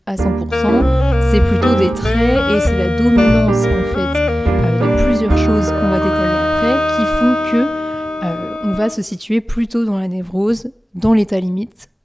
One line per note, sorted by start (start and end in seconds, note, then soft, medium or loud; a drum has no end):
0.18 0.77 D#2 medium
0.18 0.36 G3 soft
0.18 0.36 A#3 soft
0.18 0.36 D4 soft
0.18 0.36 F4 soft
0.52 0.83 A#3 medium
0.67 0.78 G3 medium
0.67 0.78 A#3 soft
0.67 0.79 C#4 medium
0.67 0.79 E4 medium
0.80 1.39 C2 medium
0.80 1.02 C4 medium
1.01 1.14 C#4 medium
1.12 1.62 A#3 medium
1.41 1.88 F2 medium
1.61 2.01 G#3 medium
1.61 2.01 A#3 soft
1.61 1.91 C4 medium
1.61 2.01 D#4 medium
1.61 2.02 G4 medium
1.92 muted upright bass stroke soft
2.03 2.32 A#1 medium
2.03 2.37 A#3 medium
2.34 2.63 E2 medium
2.34 2.56 C#4 medium
2.54 2.69 D4 medium
2.65 3.12 D#2 medium
2.65 3.17 A#3 medium
3.16 3.27 D2 medium
3.16 3.27 G3 medium
3.16 3.27 A#3 medium
3.16 3.27 D4 medium
3.16 3.47 D4 medium
3.16 3.27 F4 medium
3.27 3.67 A#1 medium
3.47 3.89 G3 medium
3.47 3.90 A#3 medium
3.47 3.90 D4 medium
3.47 3.90 G4 medium
3.63 3.96 A#3 medium
3.70 3.79 D#2 medium
3.80 3.90 E2 medium
3.91 4.42 D#2 medium
3.91 4.14 C#4 medium
4.14 4.30 D4 medium
4.28 4.83 A#3 medium
4.45 4.58 E2 medium
4.45 4.57 G3 medium
4.45 4.58 A#3 medium
4.45 4.58 D4 medium
4.45 4.58 F4 medium
4.58 4.91 A#2 medium
4.80 5.27 G3 medium
4.80 5.28 A#3 medium
4.80 5.28 D4 medium
4.80 5.17 D4 medium
4.80 5.28 G4 medium
4.93 5.27 D2 medium
5.28 9.08 D#2 medium
5.28 9.06 D#2 medium
5.28 9.09 D#3 soft
5.28 9.10 G3 medium
5.28 9.11 D#4 medium
5.28 9.01 D#4 medium
5.28 9.11 F4 medium
5.67 9.43 A#4 soft
5.74 9.50 D5 soft
5.83 9.59 F5 soft
5.92 9.68 A#5 soft
6.02 9.77 D6 soft
6.13 9.88 F6 soft
6.24 9.99 A#6 soft